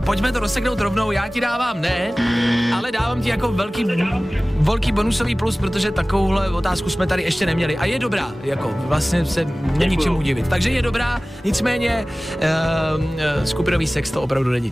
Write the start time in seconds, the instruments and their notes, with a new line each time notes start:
0.02 upright bass F#1, upright piano F#3 C#4 E4 G#4, soft synth lead C#5, cajon bass
0.07 upright piano A4
0.27 cajon slap
0.42 cajon slap
0.77 upright bass A1, cajon slap
1.02 cajon slap
1.15 soft synth lead D5, cajon bass
1.53 soft synth lead E5, cajon slap
1.75 cajon slap
1.86 upright piano F#3 C#4 E4 G#4, cajon bass
1.91 upright piano A4, soft synth lead C#5
2.27 soft synth lead B4, cajon slap
2.48 cajon slap
2.62 soft synth lead A4, cajon slap
2.98 upright bass E1, upright piano E3 B3 D4 F#4, cajon bass
3.03 upright piano A4
3.23 cajon slap
3.37 upright bass G#1, cajon slap
3.75 cajon slap
3.99 cajon slap
4.11 cajon bass
4.33 upright bass F#1, cajon slap
4.51 cajon slap
4.72 cajon slap
4.81 upright piano E3 B3 D4 F#4, cajon bass
4.86 upright piano A4
5.07 upright bass E1, cajon slap
5.22 upright bass E1, cajon slap
5.46 cajon slap
5.59 upright bass E1, soft synth lead A4, cajon bass
5.94 upright bass F#1, upright piano F#3 E4 A4 G#5, cajon bass
5.99 upright piano B4
6.20 cajon slap
6.31 upright piano F#3 A3 E4 G#4
6.35 upright piano B4, cajon slap
6.70 upright bass A1, soft synth lead G#4, cajon slap
6.95 cajon slap
7.08 cajon bass
7.31 soft synth lead F#4
7.42 upright bass B1, upright piano B2 F#3 C#4 D4 E4
7.47 upright piano A4, cajon slap
7.69 cajon slap
7.82 cajon bass
8.21 cajon slap
8.42 cajon slap
8.55 upright piano B2 F#3 C#4 D4 E4, cajon slap
8.59 upright piano A4
8.92 upright bass C#2, upright piano C#3 G#3 D4 F4, cajon bass
8.97 upright piano B4
9.17 cajon slap
9.28 upright bass G#1, upright piano C#3 G#3 D4 F4
9.32 upright piano B4, cajon slap
9.64 upright bass F1, upright piano F3 C4 D#4 G4
9.68 upright piano A4, cajon slap
9.92 cajon slap
10.07 cajon slap
10.25 upright bass F1
10.37 upright bass E1, upright piano E3 B3 D4 F#4
10.42 upright piano G#4, cajon slap
10.65 cajon slap
10.78 cajon bass
11.00 upright bass E1
11.16 cajon slap
11.38 cajon slap
11.49 upright bass E1, upright piano E3 B3 D4 F#4, cajon bass
11.53 upright piano G#4, soft synth lead C#5
11.86 upright bass F#1, upright piano F#3 C#4 E4 G#4 A4, cajon bass
11.91 upright piano B4
12.13 cajon slap
12.25 upright piano F#3 C#4 E4 G#4 A4, cajon slap
12.30 upright piano C#5
12.63 upright bass A1, soft synth lead B4, cajon slap
12.87 cajon slap
13.01 cajon bass
13.24 soft synth lead A4
13.35 upright bass B1, upright piano B2 A3 D4 E4
13.39 upright piano C#5, cajon slap
13.62 cajon slap
13.75 cajon bass
14.13 cajon slap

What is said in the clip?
Pojďme to rozseknout rovnou, já ti dávám ne, ale dávám ti jako velký, velký bonusový plus, protože takovouhle otázku jsme tady ještě neměli. A je dobrá, jako vlastně se není čemu divit. Takže je dobrá, nicméně uh, uh, skupinový sex to opravdu není.